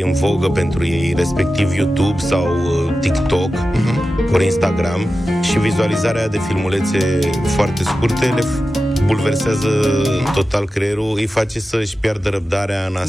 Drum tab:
HH |------------------------------------------------|------------------------------------------------|------------------------------------------------|------------------------------------------------|
CP |------------------------------------------------|------------------------------------------------|------------------------------------------------|------------------------------------------------|

HH |x-----x--x-----------x--------x-x-x----x--------|x-----x-----------x-----x-----x-----x-----x-x---|
CP |------------------------x-----------------------|------------------------------------------x-----|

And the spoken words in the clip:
în vogă pentru ei, respectiv YouTube sau uh, TikTok, Mhm. uh-huh. ori Instagram, și vizualizarea de filmulețe foarte scurte le f- bulversează uh-huh. total creierul, îi face să-și piardă răbdarea în a Mhm.